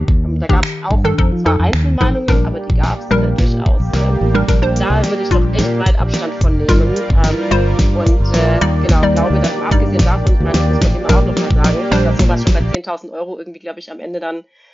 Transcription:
Already playing: synth pluck D#3 D4 G4
0.08 fingered electric bass D#2, kick
0.49 fingered electric bass D2, synth pluck D#3 D4 G4, kick
0.63 finger snap
0.91 fingered electric bass G2, kick
1.04 synth pluck D#3 D4 A4
1.18 fingered electric bass F2, synth pluck F3 D#4 A4, kick
1.32 fingered electric bass F3
1.46 fingered electric bass F2, synth pluck F3 D#4 A4
1.60 fingered electric bass F2
1.73 fingered electric bass D#2, finger snap
2.01 fingered electric bass A1, synth pluck F3 D#4 A4, kick
2.28 fingered electric bass A#1, synth pluck G3 D4 A#4, supersaw synth A#3 G4 D5, kick, snare
2.70 fingered electric bass A#1, kick
2.83 snare
3.11 fingered electric bass A#1, synth pluck G3 D4 A#4
3.38 fingered electric bass A#2, kick, snare
3.66 kick
3.80 fingered electric bass A#1
3.93 fingered electric bass C2, snare
4.21 fingered electric bass A1
4.35 synth pluck G3 D4 A#4
4.48 fingered electric bass A#1, synth pluck G3 D4 A#4, kick, snare, closed hi-hat
4.62 synth pluck G3 D4 C5
4.76 closed hi-hat
4.90 fingered electric bass C2
5.04 snare, closed hi-hat
5.31 fingered electric bass A#1, synth pluck G3 D4 F4, kick, closed hi-hat
5.59 fingered electric bass A#2, snare, closed hi-hat
5.86 kick, closed hi-hat
6.00 fingered electric bass A#1
6.14 snare, closed hi-hat
6.41 fingered electric bass F1, kick, closed hi-hat
6.68 fingered electric bass G1, synth pluck G3 F4 A#4, supersaw synth G3 F4 A#4, kick, snare, closed hi-hat
6.96 closed hi-hat
7.10 fingered electric bass G1, kick
7.24 snare, closed hi-hat
7.51 fingered electric bass G1, synth pluck G3 F4 C5, closed hi-hat
7.79 fingered electric bass G2, kick, snare, closed hi-hat
8.07 kick, closed hi-hat
8.20 fingered electric bass G1
8.34 fingered electric bass A#1, snare, closed hi-hat
8.61 fingered electric bass D#2, supersaw synth D#3 A#3 G4, synth pluck G3 D#4 D5, closed hi-hat
8.89 fingered electric bass D#2, kick, snare, closed hi-hat
9.03 synth pluck G3 D#4 D5
9.16 closed hi-hat
9.30 fingered electric bass D2
9.44 snare, closed hi-hat
9.71 fingered electric bass G2, synth pluck G3 D#4 D5, kick, closed hi-hat
9.99 fingered electric bass A#1, kick, snare, closed hi-hat
10.27 muted fingered electric bass stroke, kick, closed hi-hat
10.40 fingered electric bass D2
10.54 fingered electric bass D#2, snare, closed hi-hat
10.82 fingered electric bass A1, kick, snare, closed hi-hat
11.09 fingered electric bass A#1, synth pluck G3 D4 A#4, kick, snare, closed hi-hat
11.37 snare, closed hi-hat
11.51 fingered electric bass A#1, kick
11.64 snare, closed hi-hat
11.91 fingered electric bass A#1, synth pluck G3 D4 C5, snare, closed hi-hat
12.19 fingered electric bass A#2, kick, snare, closed hi-hat
12.47 kick, snare, closed hi-hat
12.60 fingered electric bass A#1

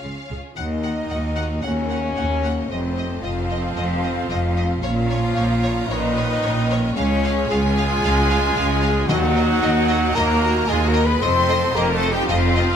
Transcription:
Already playing: french horn section F3 C#4, string section C#4 F4 G#4 C#5, violin section C#5 F5
0.03 double bass section C#2, cello section C#3, viola section F4
0.30 double bass section C#2, cello section C#3, viola section G#4
0.56 double bass section D#2, cello section D#2, trombone section D#3, string section A#3 F#4 A#4 D#5, viola section A#3, french horn section D#4, violin section D#5 F#5, flute D#5
0.83 violin section F#5
1.09 double bass section D#2, cello section D#2, violin section F#5
1.35 violin section F#5
1.62 cello section D#2, double bass section D#2, trombone section C#3, viola section A#3, french horn section C#4, violin section C#5 F#5, flute C#5
1.89 violin section F#5
2.16 cello section D#2, double bass section D#2, violin section F#5
2.44 violin section F#5
2.69 double bass section F1, cello section F2, trombone section C3, viola section A3, string section C4 F4 A4, french horn section C4, flute C5, violin section C5 D#5
2.97 violin section D#5
3.21 double bass section F1, cello section F2, trombone section F3, viola section C4, french horn section F4, violin section D#5 F5, flute F5
3.50 violin section D#5
3.76 double bass section F1, cello section F2, violin section D#5
4.03 violin section D#5
4.29 double bass section F1, cello section F2, violin section D#5
4.57 violin section D#5
4.82 double bass section A#1, cello section A#2, trombone section F3, string section C#4 C#5 A#5, viola section C#4, french horn section F4, violin section C#5 F5, flute F5
5.10 violin section C#5
5.35 double bass section A#1, cello section A#2, violin section C#5
5.63 violin section C#5
5.88 double bass section A#1, cello section A#2, trombone section D#3, french horn section D#4, viola section B4, violin section C#5 D#5, flute D#5
6.17 violin section C#5
6.42 double bass section A#1, cello section A#2, violin section C#5
6.70 violin section C#5
6.94 double bass section C#2, cello section C#2, trombone section C#3, viola section G#3, french horn section C#4, string section G#4, flute C#5, violin section C#5 F5
7.23 violin section F5
7.47 double bass section C#2, cello section C#2, trombone section G#3, viola section F4, french horn section G#4, violin section F5 G#5, flute G#5
7.77 violin section F5
8.02 double bass section C#2, cello section C#2, violin section F5
8.30 violin section F5
8.56 cello section C#2, double bass section C#2, violin section F5
8.82 violin section F5
9.08 double bass section D#2, cello section D#2, timpani D#3, trombone section F#3, string section A#3 D#4 A#4 D#5, viola section D#4, french horn section F#4, violin section D#5 F#5, flute F#5
9.36 violin section D#5
9.62 double bass section D#2, cello section D#2, violin section D#5
9.89 violin section D#5
10.14 cello section D#2, double bass section D#2, trombone section A#3, viola section F#4, french horn section A#4, violin section D#5 A#5, flute A#5
10.42 violin section D#5
10.68 cello section D#2, double bass section D#2, trombone section G#3, viola section F4, french horn section G#4, violin section D#5 G#5, flute G#5
10.86 trombone section A#3, viola section F#4, french horn section A#4, violin section A#5, flute A#5
10.94 violin section D#5
11.04 trombone section B3, viola section G#4, french horn section B4, violin section B5, flute B5
11.21 double bass section F1, cello section F2, trombone section C4, string section C4 F4 A4, viola section A4, french horn section C5, violin section D#5 C6, flute C6
11.49 violin section D#5
11.74 double bass section F1, cello section F2, trombone section A#3, viola section G4, french horn section A#4, violin section D#5 A#5, flute A#5
11.92 trombone section A3, viola section F4, french horn section A4, violin section A5, flute A5
12.02 violin section D#5
12.10 trombone section G3, viola section D#4, french horn section G4, flute G5, violin section G5
12.27 double bass section F1, cello section F2, trombone section F3, viola section C4, french horn section F4, violin section D#5 F5, flute F5
12.55 violin section D#5

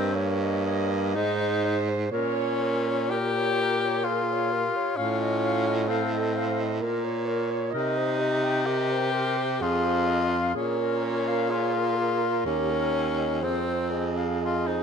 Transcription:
Already playing: baritone saxophone G2, tenor saxophone C4, alto saxophone A#4, clarinet D#5
0.13 tenor saxophone A#3, alto saxophone C#5, clarinet C#5
0.41 clarinet D#5
0.64 clarinet C#5, alto saxophone D#5
0.91 clarinet D#5
1.14 baritone saxophone G#2, tenor saxophone D#4, alto saxophone C5, clarinet D#5
1.40 clarinet C5
1.65 clarinet D#5
1.89 clarinet C5
2.11 baritone saxophone A#2, tenor saxophone C#4, clarinet A#4, alto saxophone C#5
2.36 clarinet C#5
2.61 clarinet A#4
2.88 clarinet C#5
3.11 tenor saxophone G4, alto saxophone A#4, clarinet A#4
3.38 clarinet C#5
3.62 clarinet A#4
3.85 clarinet C#5
4.04 tenor saxophone F4, alto saxophone G#4
4.09 clarinet A#4
4.32 clarinet C#5
4.52 alto saxophone G4, clarinet A#4
4.76 clarinet C#5
4.96 baritone saxophone A2, tenor saxophone C#4, alto saxophone F4, clarinet F5
5.21 clarinet D#5
5.44 clarinet F5
5.68 clarinet D#5
5.88 tenor saxophone C4, alto saxophone A4, clarinet F5
6.12 clarinet D#5
6.34 alto saxophone C5, clarinet F5
6.60 clarinet D#5
6.81 baritone saxophone A#2, alto saxophone A#4, clarinet A#4
7.04 clarinet C#5
7.26 clarinet A#4, alto saxophone C#5
7.50 clarinet C#5
7.71 baritone saxophone C3, tenor saxophone D#4, clarinet A#4, alto saxophone D#5
7.97 clarinet C5
8.18 alto saxophone G4, clarinet D#5
8.43 clarinet G5
8.66 tenor saxophone G4, alto saxophone A#4, clarinet D#5
8.91 clarinet C5
9.12 clarinet A#4, alto saxophone C5
9.38 clarinet C5
9.60 baritone saxophone F2, tenor saxophone F4, alto saxophone G#4, clarinet G#4
9.85 clarinet C5
10.07 clarinet D#5
10.30 clarinet F5
10.54 baritone saxophone A#2, tenor saxophone C#4, clarinet G#4, alto saxophone A#4
10.78 clarinet A#4
11.03 clarinet C#5
11.27 clarinet F5
11.48 tenor saxophone F4, alto saxophone G#4, clarinet C#5
11.73 clarinet A#4
11.96 clarinet G#4, alto saxophone A#4
12.22 clarinet A#4
12.45 baritone saxophone D#2, tenor saxophone C#4, clarinet G4
12.71 clarinet A#4
12.93 clarinet C#5
13.18 clarinet D#5
13.40 baritone saxophone F2, tenor saxophone C4, clarinet G#4, alto saxophone C5
13.68 clarinet C5
13.91 alto saxophone G#4, clarinet D#5
14.17 clarinet F5
14.42 tenor saxophone F4, clarinet D#5
14.67 tenor saxophone D#4, clarinet C5

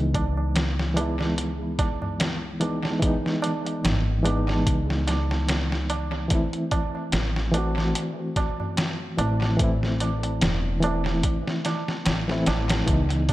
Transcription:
Already playing: upright bass C#2, reed electric piano E3 G#3 B3 D#4
0.14 kick, closed hi-hat, tabla na
0.37 tabla na
0.56 snare, closed hi-hat, tabla na
0.79 snare
0.94 reed electric piano E3 G#3, closed hi-hat, tabla na
0.99 reed electric piano B3 E4
1.20 snare, tabla na
1.38 closed hi-hat, tabla na
1.79 kick, closed hi-hat, tabla na
2.02 tabla na, tabla ge
2.19 snare, closed hi-hat, tabla na
2.60 reed electric piano E3 G#3 B3 D#4, closed hi-hat, tabla na
2.83 snare, tabla na
2.99 reed electric piano E3 G#3, kick, closed hi-hat, tabla na
3.04 reed electric piano B3 D#4
3.26 snare
3.42 closed hi-hat, tabla na
3.65 closed hi-hat, tabla na
3.84 upright bass G#1, snare, closed hi-hat, tabla na, tabla ge
4.23 reed electric piano E3 G#3, closed hi-hat, tabla na
4.27 reed electric piano B3 D#4
4.48 snare, tabla na
4.66 upright bass C#2, kick, closed hi-hat, tabla na
4.90 snare
5.07 snare, closed hi-hat, tabla na
5.31 snare, tabla na
5.48 snare, closed hi-hat, tabla na
5.72 snare
5.90 closed hi-hat, tabla na
6.12 tabla na
6.28 reed electric piano E3 A3, kick, closed hi-hat, tabla na
6.33 reed electric piano C4 E4
6.53 closed hi-hat
6.71 kick, closed hi-hat, tabla na
6.95 tabla na
7.12 upright bass A1, snare, closed hi-hat, tabla na
7.36 snare
7.51 reed electric piano E3 A3, closed hi-hat, tabla na
7.56 reed electric piano C4 F#4
7.78 snare, tabla na
7.95 closed hi-hat, tabla na
8.36 kick, closed hi-hat, tabla na
8.60 tabla na, tabla ge
8.77 snare, closed hi-hat, tabla na
9.18 upright bass A1, reed electric piano E3 A3 C4 E4, closed hi-hat, tabla na
9.42 snare, tabla na
9.57 reed electric piano E3 A3, kick, closed hi-hat, tabla na
9.61 reed electric piano C4 E4
9.83 snare
10.00 closed hi-hat, tabla na
10.23 closed hi-hat, tabla na
10.41 upright bass E1, snare, closed hi-hat, tabla na, tabla ge
10.80 reed electric piano E3 A3, closed hi-hat, tabla na
10.85 reed electric piano C4 E4
11.06 snare, tabla na
11.23 kick, closed hi-hat, tabla na
11.47 snare
11.65 snare, closed hi-hat, tabla na
11.88 snare, tabla na
12.06 upright bass A1, snare, closed hi-hat, tabla na
12.28 reed electric piano E3 A3 C4 E4, snare
12.46 upright bass A1, snare, closed hi-hat, tabla na
12.69 snare, closed hi-hat, tabla na
12.86 upright bass C#2, reed electric piano E3 G#3, synth texture G#4, kick, closed hi-hat, tabla na
12.91 reed electric piano B3 D#4
13.10 closed hi-hat
13.29 kick, closed hi-hat, tabla na

